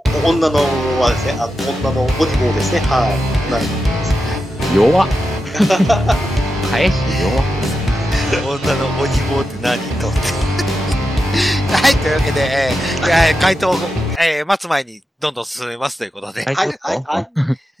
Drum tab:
CC |----------------|----------------|----------------|----------------|
HH |o---o---o---o---|o---o---o---o---|o---o---o---o---|o---o---o---o---|
SD |----o-------o---|----o-------o---|----o-------o---|----o-------o---|
BD |o-------o-------|o-o---o---o---o-|o-------o-------|o-o---o---o---o-|

CC |x---------------|----------------|----------------|
HH |----o---o---o---|o---o---o---o---|o---o---o---o---|
SD |----o-------o---|----o-------o---|----o-------o--o|
BD |o-------o-------|o-o---o-o-----o-|o-------o-------|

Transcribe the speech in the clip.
女のはですね、あの、女の鬼棒ですね。はい。女の子の方です。弱っ。返し弱っ。女の鬼棒って何？と思って。はい、というわけで、えーいや回答を、えー待つ前にどんどん進めますということで、はいはい、はい、はい。